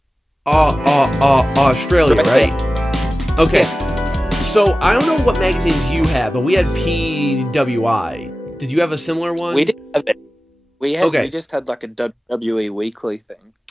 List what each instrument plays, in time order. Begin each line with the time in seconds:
0.51 analog synth bass A1, analog synth pad G3 C4 B5, tine electric piano C4 E4 G4 A4 B4, kick, closed hi-hat
0.61 snare
0.70 analog synth bass A1, closed hi-hat, high conga
0.77 tine electric piano C4 E4 G4 A4 B4
0.84 tine electric piano C4 E4 G4, snare, closed hi-hat
0.89 tine electric piano A4 B4
0.96 snare
1.04 analog synth bass A1, snare, closed hi-hat, open hi-hat
1.13 snare, high conga
1.21 closed hi-hat
1.30 snare
1.35 tine electric piano C4 E4 G4, kick, closed hi-hat
1.40 tine electric piano A4 C5
1.56 snare, closed hi-hat
1.64 snare, high conga
1.73 closed hi-hat, open hi-hat
1.90 kick, closed hi-hat
2.07 analog synth bass A1, closed hi-hat, high conga
2.15 tine electric piano C4 E4 G4 A4 B4, snare
2.21 tine electric piano C4 E4 G4, snare, closed hi-hat
2.26 tine electric piano A4 B4
2.33 snare
2.42 analog synth bass A1, kick, closed hi-hat, open hi-hat
2.51 closed hi-hat, high conga
2.59 closed hi-hat
2.75 tine electric piano C4 E4 G4 A4 C5, closed hi-hat
2.94 snare, closed hi-hat
3.02 snare, high conga
3.11 analog synth bass E1, analog synth pad D4, closed hi-hat, open hi-hat
3.20 snare
3.28 analog synth bass E1, harp F#4, kick, closed hi-hat
3.37 snare
3.45 analog synth bass E1, harp G4, closed hi-hat, high conga
3.53 tine electric piano D4 E4 F#4 G4 B4
3.60 tine electric piano D4 E4 F#5, snare, closed hi-hat
3.64 tine electric piano G3 B4
3.71 snare
3.80 analog synth bass E1, harp F#4, snare, closed hi-hat, open hi-hat
3.89 snare, high conga
3.97 harp B4, closed hi-hat
4.06 snare
4.11 tine electric piano D4 E4 F#4, kick, closed hi-hat
4.16 tine electric piano G3 C#5
4.31 harp F#4, snare, closed hi-hat
4.40 snare, high conga
4.49 closed hi-hat, open hi-hat
4.66 harp F#4, kick, closed hi-hat
4.83 analog synth bass E1, harp G4, closed hi-hat, high conga
4.90 tine electric piano D4 E4 F#4 G4 B4, snare
4.97 tine electric piano D4 E4 F#5, snare, closed hi-hat
5.02 tine electric piano G3 B4
5.10 snare
5.18 analog synth bass E1, harp D5, kick, closed hi-hat, open hi-hat
5.27 closed hi-hat, high conga
5.35 harp B4, closed hi-hat
5.44 snare
5.49 tine electric piano D4 E4 F#4, closed hi-hat
5.54 tine electric piano G3 C#6
5.70 harp F#4, snare, closed hi-hat
5.78 snare, high conga
5.87 analog synth bass B1, closed hi-hat, open hi-hat
5.96 snare
6.00 tine electric piano C4 E4
6.04 analog synth bass A1, analog synth pad G3 C4 B4, harp G4, tine electric piano G4 A4, kick, snare
6.09 tine electric piano B4
6.51 tine electric piano C4 E4
6.56 analog synth bass A1, harp G4, tine electric piano G4 A4, kick, crash
6.61 tine electric piano B4